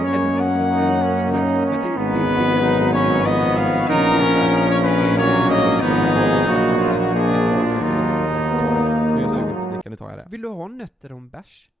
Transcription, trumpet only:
\new Staff \with { instrumentName = "Trumpet" } { \time 3/4 \key ees \minor \tempo 4 = 93 des''8 ges''2 r8 | ces''4. des''8 ees''8 f''8 | bes'4~ bes'16 des''16 ces''8 des''8 ees''8 | ees'4. f'16 ges'16 aes'8. f'16 |
f'8. r16 ees'4. r8 | }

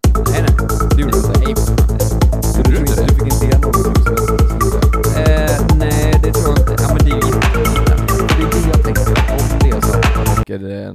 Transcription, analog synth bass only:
\new Staff \with { instrumentName = "Analog synth bass" } { \clef bass \time 4/4 \key c \mixolydian \tempo 4 = 138 r16 a,,16 a,,16 a,,16 r16 a,,16 a,,16 a,,16 r16 a,,16 a,,16 a,,16 r16 a,,16 a,,16 a,,16 | r16 a,,16 a,,16 a,,16 r16 a,,16 a,,16 a,,16 r16 a,,16 a,,16 a,,16 r16 a,,16 a,,16 a,,16 | r16 a,,16 a,,16 a,,16 r16 a,,16 a,,16 a,,16 r16 a,,16 a,,16 a,,16 r16 a,,16 a,,16 a,,16 | r16 a,,16 a,,16 a,,16 r16 a,,16 a,,16 a,,16 r16 a,,16 a,,16 a,,16 r16 a,,16 a,,16 a,,16 |
r16 a,,16 a,,16 a,,16 r16 a,,16 a,,16 a,,16 r16 a,,16 a,,16 a,,16 r16 a,,16 a,,16 a,,16 | r16 a,,16 a,,16 a,,16 r16 a,,16 a,,16 a,,16 r16 a,,16 a,,16 a,,16 r16 a,,16 a,,16 a,,16 | }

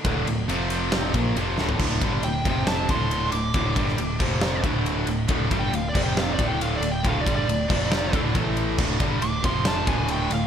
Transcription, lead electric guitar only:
\new Staff \with { instrumentName = "Lead electric guitar" } { \time 4/4 \key d \minor \tempo 4 = 137 r1 | r4 g''4 a''8 c'''4 d'''8~ | d'''2~ d'''8 r4. | \tuplet 3/2 { r4 g''8 f''8 d''8 g''8 f''8 d''8 g''8 f''8 d''8 g''8 } |
\tuplet 3/2 { f''8 d''8 d''8~ } d''4. r4. | r4 d'''8 c'''8 a''8 gis''8 g''8 f''8 | }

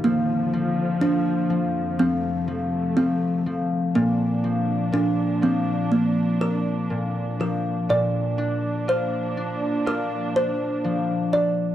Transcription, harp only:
\new Staff \with { instrumentName = "Harp" } { \clef bass \time 4/4 \key bes \major \tempo 4 = 61 f8 f8 f8 f8 f8 f8 f8 f8 | bes,8 f8 bes,8 f4. bes,8 f8 | bes,8 d'8 f'8 d'8 f'8 d'8 f8 d'8 | }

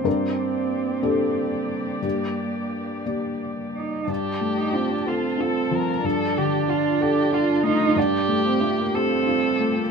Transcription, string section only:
\new Staff \with { instrumentName = "String section" } { \time 6/8 \key d \phrygian \tempo 4. = 61 <bes g' d''>2.~ | <bes g' d''>2. | <f f' a''>2.~ | <f f' a''>2. |
<a f' g'>2. | }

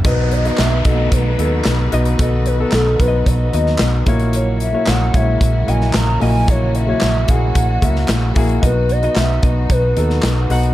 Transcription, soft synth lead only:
\new Staff \with { instrumentName = "Soft synth lead" } { \time 4/4 \key b \phrygian \tempo 4 = 112 b'8 dis''8 e''8 dis''8 b'4. r8 | dis''8 b'8 a'8 b'8 dis''4. r8 | cis''8 e''8 fis''8 e''8 e''8 gis''8 ais''8 gis''8 | cis''8 e''4 fis''2 r8 |
b'8 dis''8 e''8 dis''8 b'4. r8 | }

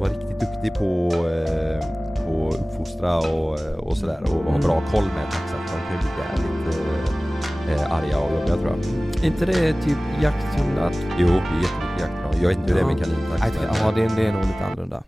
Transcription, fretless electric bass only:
\new Staff \with { instrumentName = "Fretless electric bass" } { \clef bass \time 6/8 \key d \minor \tempo 4. = 57 g,,4 r4 a,,8 gis,,8 | g,,4 f,,4. ees,8 | d,4 c,8 f,4 ees,8 | d,4 d,4. gis,,8 |
g,,4 f,,8 bes,,4 gis,,8 | g,,4 g,,4. ees,8 | d,4 c,8 f,4 ees,8 | }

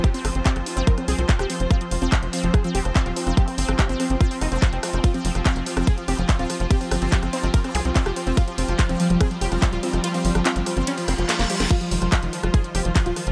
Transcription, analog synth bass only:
\new Staff \with { instrumentName = "Analog synth bass" } { \clef bass \time 4/4 \key c \phrygian \tempo 4 = 144 r8 g,,16 g,,16 r16 g,,16 r16 g,,16 r8 c,16 c,16 r16 f,,16 r16 f,,16 | r8 f,,16 f,,16 r16 f,,16 r16 f,,16 r8 f,,16 f,,16 r16 ees,,16 r16 f,,16 | r8 g,,16 g,,16 r16 g,,16 r16 g,,16 r8 f,,16 f,,16 r16 f,,16 r16 f,,16 | r8 f,,16 f,,16 r16 f,,16 r16 f,,16 r8 f,,16 f,,16 r16 ees,,16 r16 f,,16 |
r8 g,,16 g,,16 r16 g,,16 r16 g,,16 r8 c,16 c,16 r16 f,,16 r16 f,,16 | r8 f,,16 f,,16 r16 f,,16 r16 f,,16 r8 f,,16 f,,16 r16 ees,,16 r16 f,,16 | r8 g,,16 g,,16 r16 g,,16 r16 g,,16 r8 f,,16 f,,16 r16 f,,16 r16 f,,16 | r8 f,,16 f,,16 r16 f,,16 r16 f,,16 r8 f,,16 f,,16 r16 ees,,16 r16 f,,16 | }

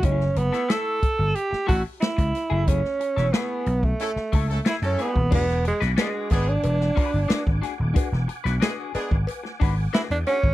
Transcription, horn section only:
\new Staff \with { instrumentName = "Horn section" } { \time 4/4 \key e \mixolydian \tempo 4 = 91 r1 | r2 <a cis' e' a'>16 r8 <a cis' e' a'>16 r16 <a cis' e' a'>8. | r4 <gis b d' gis'>16 r16 <gis b d' gis'>8 r2 | r4 <gis b d' gis'>16 r16 <gis b d' gis'>8 r2 | }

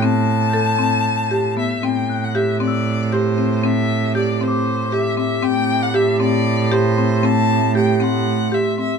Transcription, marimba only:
\new Staff \with { instrumentName = "Marimba" } { \time 7/8 \key a \dorian \tempo 4 = 116 c'4 a'8 c'4 g'8 b8 | c'4 g'8 c'4 g'8 c'8 | c'4 g'8 c'4 g'8 c'8 | c'4 g'8 c'4 g'8 c'8 |
c'4 g'8 c'4 g'8 c'8 | }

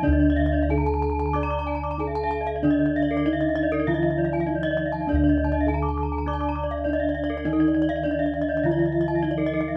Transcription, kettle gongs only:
<<
  \new Staff \with { instrumentName = "Kettle gongs" } { \time 4/4 \tempo 4 = 101 << { r4 ees'8 r4. ees'8 r8 | r4 ees'8 r4. ees'8 r8 | r4 ees'8 r4. ees'8 r8 | r4 ees'8 r4. ees'8 r8 | } \\ { d'2. r4 | d'2. r4 | d'2. r4 | ees'2. r4 | } >> }
  \new Staff \with { instrumentName = "Kettle gongs" } { \clef bass \time 4/4 << { d4 r2. | r2 d2~ | d4 r2. | r2 d2 | } \\ { d,1~ | d,2 r2 | d,1~ | d,2 r2 | } >> }
>>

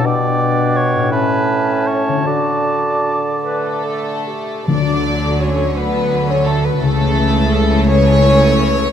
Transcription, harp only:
\new Staff \with { instrumentName = "Harp" } { \time 6/8 \key d \major \tempo 4. = 55 << { r2. | r2. | d16 d'16 a16 fis'16 a'16 fis'16 fis''16 a''16 fis''16 a'16 fis'16 a16 | cis16 cis'16 a16 e'16 a'16 e'16 e''16 a''16 e''16 a'16 e'16 a16 | } \\ { <b, b d' g'>4. <a, cis' e' a'>4. | <d d' fis' a'>2.~ | <d d' fis' a'>2.~ | <d d' fis' a'>2. | } >> }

